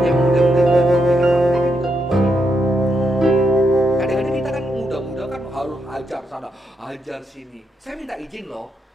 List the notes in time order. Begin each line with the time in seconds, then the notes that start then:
Already playing: C2 C3 F3 C5 F5 C6 F6
0.12 C3
0.38 C5
0.66 F5
0.94 C6
1.23 F6
1.54 C6
1.84 F5
2.09 C2 G2 C3
3.21 E4 G4
3.25 C5